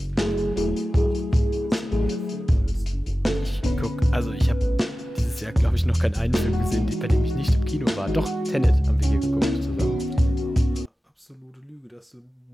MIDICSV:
0, 0, Header, 1, 5, 480
1, 0, Start_track
1, 0, Key_signature, 4, "major"
1, 0, Tempo, 769231
1, 1553, Time_signature, 4, 2, 24, 8
1, 6775, End_track
2, 0, Start_track
2, 0, Title_t, "Soft synth lead"
2, 0, Program_c, 0, 80
2, 4073, Note_on_c, 0, 66, 91
2, 4167, Note_off_c, 0, 66, 0
2, 5146, Note_on_c, 0, 66, 95
2, 5439, Note_off_c, 0, 66, 0
2, 5629, Note_on_c, 0, 61, 98
2, 6111, Note_off_c, 0, 61, 0
2, 6775, End_track
3, 0, Start_track
3, 0, Title_t, "FM electric piano"
3, 0, Program_c, 1, 5
3, 110, Note_on_c, 1, 54, 89
3, 113, Note_on_c, 1, 57, 81
3, 117, Note_on_c, 1, 64, 84
3, 119, Note_on_c, 1, 68, 100
3, 323, Note_off_c, 1, 54, 0
3, 325, Note_off_c, 1, 57, 0
3, 327, Note_off_c, 1, 64, 0
3, 328, Note_off_c, 1, 68, 0
3, 347, Note_on_c, 1, 54, 86
3, 350, Note_on_c, 1, 57, 79
3, 353, Note_on_c, 1, 64, 77
3, 357, Note_on_c, 1, 68, 91
3, 562, Note_off_c, 1, 54, 0
3, 563, Note_off_c, 1, 57, 0
3, 565, Note_off_c, 1, 64, 0
3, 567, Note_off_c, 1, 68, 0
3, 585, Note_on_c, 1, 54, 76
3, 593, Note_on_c, 1, 57, 69
3, 597, Note_on_c, 1, 64, 69
3, 604, Note_on_c, 1, 68, 81
3, 1163, Note_off_c, 1, 54, 0
3, 1167, Note_off_c, 1, 57, 0
3, 1169, Note_off_c, 1, 64, 0
3, 1173, Note_off_c, 1, 68, 0
3, 1193, Note_on_c, 1, 54, 78
3, 1197, Note_on_c, 1, 57, 69
3, 1199, Note_on_c, 1, 64, 72
3, 1202, Note_on_c, 1, 68, 89
3, 1537, Note_off_c, 1, 54, 0
3, 1539, Note_off_c, 1, 57, 0
3, 1540, Note_off_c, 1, 64, 0
3, 1541, Note_off_c, 1, 68, 0
3, 2027, Note_on_c, 1, 50, 80
3, 2030, Note_on_c, 1, 59, 73
3, 2034, Note_on_c, 1, 61, 76
3, 2038, Note_on_c, 1, 69, 90
3, 2095, Note_off_c, 1, 50, 0
3, 2096, Note_off_c, 1, 59, 0
3, 2098, Note_off_c, 1, 61, 0
3, 2100, Note_off_c, 1, 69, 0
3, 2265, Note_on_c, 1, 50, 90
3, 2272, Note_on_c, 1, 59, 82
3, 2276, Note_on_c, 1, 61, 87
3, 2284, Note_on_c, 1, 71, 103
3, 3455, Note_off_c, 1, 50, 0
3, 3459, Note_off_c, 1, 59, 0
3, 3460, Note_off_c, 1, 61, 0
3, 3464, Note_off_c, 1, 71, 0
3, 3950, Note_on_c, 1, 52, 90
3, 3951, Note_on_c, 1, 56, 83
3, 3954, Note_on_c, 1, 63, 79
3, 3958, Note_on_c, 1, 66, 98
3, 4163, Note_off_c, 1, 52, 0
3, 4164, Note_off_c, 1, 56, 0
3, 4165, Note_off_c, 1, 63, 0
3, 4168, Note_off_c, 1, 66, 0
3, 4187, Note_on_c, 1, 52, 84
3, 4189, Note_on_c, 1, 56, 77
3, 4192, Note_on_c, 1, 63, 73
3, 4196, Note_on_c, 1, 66, 90
3, 4402, Note_off_c, 1, 52, 0
3, 4403, Note_off_c, 1, 56, 0
3, 4404, Note_off_c, 1, 63, 0
3, 4406, Note_off_c, 1, 66, 0
3, 4423, Note_on_c, 1, 52, 74
3, 4429, Note_on_c, 1, 56, 68
3, 4434, Note_on_c, 1, 63, 70
3, 4440, Note_on_c, 1, 66, 85
3, 5002, Note_off_c, 1, 52, 0
3, 5005, Note_off_c, 1, 56, 0
3, 5007, Note_off_c, 1, 63, 0
3, 5010, Note_off_c, 1, 66, 0
3, 5030, Note_on_c, 1, 52, 76
3, 5032, Note_on_c, 1, 56, 73
3, 5037, Note_on_c, 1, 63, 70
3, 5040, Note_on_c, 1, 66, 83
3, 5375, Note_off_c, 1, 52, 0
3, 5376, Note_off_c, 1, 56, 0
3, 5379, Note_off_c, 1, 63, 0
3, 5381, Note_off_c, 1, 66, 0
3, 5870, Note_on_c, 1, 51, 84
3, 5871, Note_on_c, 1, 59, 77
3, 5876, Note_on_c, 1, 61, 76
3, 5879, Note_on_c, 1, 64, 91
3, 5936, Note_off_c, 1, 51, 0
3, 5937, Note_off_c, 1, 59, 0
3, 5939, Note_off_c, 1, 61, 0
3, 5941, Note_off_c, 1, 64, 0
3, 6106, Note_on_c, 1, 51, 91
3, 6113, Note_on_c, 1, 59, 84
3, 6119, Note_on_c, 1, 61, 84
3, 6125, Note_on_c, 1, 66, 102
3, 6775, Note_off_c, 1, 51, 0
3, 6775, Note_off_c, 1, 59, 0
3, 6775, Note_off_c, 1, 61, 0
3, 6775, Note_off_c, 1, 66, 0
3, 6775, End_track
4, 0, Start_track
4, 0, Title_t, "Analog synth bass"
4, 0, Program_c, 2, 38
4, 0, Note_on_c, 2, 30, 93
4, 318, Note_off_c, 2, 30, 0
4, 348, Note_on_c, 2, 28, 93
4, 451, Note_off_c, 2, 28, 0
4, 1194, Note_on_c, 2, 33, 94
4, 1290, Note_off_c, 2, 33, 0
4, 1552, Note_on_c, 2, 30, 101
4, 1880, Note_off_c, 2, 30, 0
4, 1913, Note_on_c, 2, 30, 96
4, 2237, Note_off_c, 2, 30, 0
4, 2269, Note_on_c, 2, 28, 93
4, 2372, Note_off_c, 2, 28, 0
4, 2878, Note_on_c, 2, 33, 87
4, 2972, Note_off_c, 2, 33, 0
4, 3470, Note_on_c, 2, 28, 102
4, 3799, Note_off_c, 2, 28, 0
4, 3838, Note_on_c, 2, 28, 96
4, 4159, Note_off_c, 2, 28, 0
4, 4193, Note_on_c, 2, 35, 90
4, 4294, Note_off_c, 2, 35, 0
4, 5037, Note_on_c, 2, 32, 98
4, 5132, Note_off_c, 2, 32, 0
4, 5389, Note_on_c, 2, 37, 98
4, 5718, Note_off_c, 2, 37, 0
4, 5756, Note_on_c, 2, 37, 94
4, 6078, Note_off_c, 2, 37, 0
4, 6110, Note_on_c, 2, 35, 91
4, 6212, Note_off_c, 2, 35, 0
4, 6775, End_track
5, 0, Start_track
5, 0, Title_t, "Drums"
5, 107, Note_on_c, 9, 42, 68
5, 108, Note_on_c, 9, 38, 121
5, 170, Note_off_c, 9, 42, 0
5, 171, Note_off_c, 9, 38, 0
5, 233, Note_on_c, 9, 42, 50
5, 295, Note_off_c, 9, 42, 0
5, 355, Note_on_c, 9, 42, 98
5, 417, Note_off_c, 9, 42, 0
5, 477, Note_on_c, 9, 42, 64
5, 539, Note_off_c, 9, 42, 0
5, 587, Note_on_c, 9, 36, 119
5, 592, Note_on_c, 9, 42, 70
5, 650, Note_off_c, 9, 36, 0
5, 654, Note_off_c, 9, 42, 0
5, 715, Note_on_c, 9, 42, 51
5, 778, Note_off_c, 9, 42, 0
5, 829, Note_on_c, 9, 36, 113
5, 833, Note_on_c, 9, 42, 87
5, 892, Note_off_c, 9, 36, 0
5, 895, Note_off_c, 9, 42, 0
5, 951, Note_on_c, 9, 42, 57
5, 1014, Note_off_c, 9, 42, 0
5, 1073, Note_on_c, 9, 38, 127
5, 1076, Note_on_c, 9, 42, 62
5, 1135, Note_off_c, 9, 38, 0
5, 1139, Note_off_c, 9, 42, 0
5, 1197, Note_on_c, 9, 42, 42
5, 1260, Note_off_c, 9, 42, 0
5, 1306, Note_on_c, 9, 42, 88
5, 1369, Note_off_c, 9, 42, 0
5, 1430, Note_on_c, 9, 42, 59
5, 1493, Note_off_c, 9, 42, 0
5, 1549, Note_on_c, 9, 42, 64
5, 1552, Note_on_c, 9, 36, 127
5, 1611, Note_off_c, 9, 42, 0
5, 1615, Note_off_c, 9, 36, 0
5, 1670, Note_on_c, 9, 42, 46
5, 1733, Note_off_c, 9, 42, 0
5, 1785, Note_on_c, 9, 42, 89
5, 1847, Note_off_c, 9, 42, 0
5, 1911, Note_on_c, 9, 42, 64
5, 1974, Note_off_c, 9, 42, 0
5, 2029, Note_on_c, 9, 38, 122
5, 2029, Note_on_c, 9, 42, 70
5, 2091, Note_off_c, 9, 38, 0
5, 2092, Note_off_c, 9, 42, 0
5, 2152, Note_on_c, 9, 42, 46
5, 2215, Note_off_c, 9, 42, 0
5, 2268, Note_on_c, 9, 36, 57
5, 2271, Note_on_c, 9, 42, 105
5, 2331, Note_off_c, 9, 36, 0
5, 2333, Note_off_c, 9, 42, 0
5, 2393, Note_on_c, 9, 42, 71
5, 2456, Note_off_c, 9, 42, 0
5, 2509, Note_on_c, 9, 36, 110
5, 2510, Note_on_c, 9, 42, 67
5, 2572, Note_off_c, 9, 36, 0
5, 2572, Note_off_c, 9, 42, 0
5, 2627, Note_on_c, 9, 42, 43
5, 2689, Note_off_c, 9, 42, 0
5, 2748, Note_on_c, 9, 42, 88
5, 2751, Note_on_c, 9, 36, 103
5, 2810, Note_off_c, 9, 42, 0
5, 2813, Note_off_c, 9, 36, 0
5, 2875, Note_on_c, 9, 42, 58
5, 2937, Note_off_c, 9, 42, 0
5, 2987, Note_on_c, 9, 42, 65
5, 2991, Note_on_c, 9, 38, 127
5, 3049, Note_off_c, 9, 42, 0
5, 3054, Note_off_c, 9, 38, 0
5, 3111, Note_on_c, 9, 42, 44
5, 3174, Note_off_c, 9, 42, 0
5, 3230, Note_on_c, 9, 42, 87
5, 3232, Note_on_c, 9, 36, 56
5, 3292, Note_off_c, 9, 42, 0
5, 3294, Note_off_c, 9, 36, 0
5, 3353, Note_on_c, 9, 42, 67
5, 3415, Note_off_c, 9, 42, 0
5, 3469, Note_on_c, 9, 36, 117
5, 3472, Note_on_c, 9, 69, 45
5, 3473, Note_on_c, 9, 42, 57
5, 3531, Note_off_c, 9, 36, 0
5, 3534, Note_off_c, 9, 69, 0
5, 3535, Note_off_c, 9, 42, 0
5, 3597, Note_on_c, 9, 42, 43
5, 3659, Note_off_c, 9, 42, 0
5, 3708, Note_on_c, 9, 69, 74
5, 3712, Note_on_c, 9, 42, 97
5, 3770, Note_off_c, 9, 69, 0
5, 3774, Note_off_c, 9, 42, 0
5, 3832, Note_on_c, 9, 42, 60
5, 3835, Note_on_c, 9, 69, 46
5, 3894, Note_off_c, 9, 42, 0
5, 3898, Note_off_c, 9, 69, 0
5, 3949, Note_on_c, 9, 42, 67
5, 3953, Note_on_c, 9, 69, 49
5, 3956, Note_on_c, 9, 38, 122
5, 4011, Note_off_c, 9, 42, 0
5, 4016, Note_off_c, 9, 69, 0
5, 4018, Note_off_c, 9, 38, 0
5, 4074, Note_on_c, 9, 42, 40
5, 4136, Note_off_c, 9, 42, 0
5, 4190, Note_on_c, 9, 42, 90
5, 4192, Note_on_c, 9, 69, 77
5, 4252, Note_off_c, 9, 42, 0
5, 4254, Note_off_c, 9, 69, 0
5, 4311, Note_on_c, 9, 42, 60
5, 4316, Note_on_c, 9, 69, 52
5, 4373, Note_off_c, 9, 42, 0
5, 4378, Note_off_c, 9, 69, 0
5, 4429, Note_on_c, 9, 36, 109
5, 4429, Note_on_c, 9, 69, 43
5, 4430, Note_on_c, 9, 42, 62
5, 4491, Note_off_c, 9, 36, 0
5, 4492, Note_off_c, 9, 69, 0
5, 4493, Note_off_c, 9, 42, 0
5, 4554, Note_on_c, 9, 42, 40
5, 4616, Note_off_c, 9, 42, 0
5, 4667, Note_on_c, 9, 69, 66
5, 4668, Note_on_c, 9, 36, 106
5, 4669, Note_on_c, 9, 42, 85
5, 4730, Note_off_c, 9, 36, 0
5, 4730, Note_off_c, 9, 69, 0
5, 4732, Note_off_c, 9, 42, 0
5, 4795, Note_on_c, 9, 42, 59
5, 4796, Note_on_c, 9, 69, 53
5, 4857, Note_off_c, 9, 42, 0
5, 4859, Note_off_c, 9, 69, 0
5, 4911, Note_on_c, 9, 38, 120
5, 4912, Note_on_c, 9, 69, 49
5, 4913, Note_on_c, 9, 42, 67
5, 4973, Note_off_c, 9, 38, 0
5, 4975, Note_off_c, 9, 42, 0
5, 4975, Note_off_c, 9, 69, 0
5, 5038, Note_on_c, 9, 42, 42
5, 5100, Note_off_c, 9, 42, 0
5, 5151, Note_on_c, 9, 69, 70
5, 5154, Note_on_c, 9, 42, 87
5, 5214, Note_off_c, 9, 69, 0
5, 5217, Note_off_c, 9, 42, 0
5, 5273, Note_on_c, 9, 69, 54
5, 5275, Note_on_c, 9, 42, 67
5, 5336, Note_off_c, 9, 69, 0
5, 5337, Note_off_c, 9, 42, 0
5, 5387, Note_on_c, 9, 42, 63
5, 5390, Note_on_c, 9, 36, 110
5, 5391, Note_on_c, 9, 69, 41
5, 5450, Note_off_c, 9, 42, 0
5, 5452, Note_off_c, 9, 36, 0
5, 5453, Note_off_c, 9, 69, 0
5, 5516, Note_on_c, 9, 42, 43
5, 5578, Note_off_c, 9, 42, 0
5, 5630, Note_on_c, 9, 69, 73
5, 5634, Note_on_c, 9, 42, 94
5, 5692, Note_off_c, 9, 69, 0
5, 5696, Note_off_c, 9, 42, 0
5, 5749, Note_on_c, 9, 42, 65
5, 5756, Note_on_c, 9, 69, 50
5, 5812, Note_off_c, 9, 42, 0
5, 5819, Note_off_c, 9, 69, 0
5, 5876, Note_on_c, 9, 38, 118
5, 5876, Note_on_c, 9, 42, 59
5, 5876, Note_on_c, 9, 69, 42
5, 5938, Note_off_c, 9, 38, 0
5, 5938, Note_off_c, 9, 69, 0
5, 5939, Note_off_c, 9, 42, 0
5, 5998, Note_on_c, 9, 42, 45
5, 6060, Note_off_c, 9, 42, 0
5, 6110, Note_on_c, 9, 36, 56
5, 6111, Note_on_c, 9, 42, 91
5, 6113, Note_on_c, 9, 69, 71
5, 6172, Note_off_c, 9, 36, 0
5, 6173, Note_off_c, 9, 42, 0
5, 6176, Note_off_c, 9, 69, 0
5, 6238, Note_on_c, 9, 69, 48
5, 6240, Note_on_c, 9, 42, 68
5, 6301, Note_off_c, 9, 69, 0
5, 6303, Note_off_c, 9, 42, 0
5, 6351, Note_on_c, 9, 36, 114
5, 6353, Note_on_c, 9, 69, 47
5, 6355, Note_on_c, 9, 42, 66
5, 6414, Note_off_c, 9, 36, 0
5, 6415, Note_off_c, 9, 69, 0
5, 6417, Note_off_c, 9, 42, 0
5, 6471, Note_on_c, 9, 42, 46
5, 6534, Note_off_c, 9, 42, 0
5, 6589, Note_on_c, 9, 42, 95
5, 6590, Note_on_c, 9, 36, 106
5, 6593, Note_on_c, 9, 69, 73
5, 6652, Note_off_c, 9, 42, 0
5, 6653, Note_off_c, 9, 36, 0
5, 6656, Note_off_c, 9, 69, 0
5, 6713, Note_on_c, 9, 69, 55
5, 6714, Note_on_c, 9, 42, 64
5, 6775, Note_off_c, 9, 42, 0
5, 6775, Note_off_c, 9, 69, 0
5, 6775, End_track
0, 0, End_of_file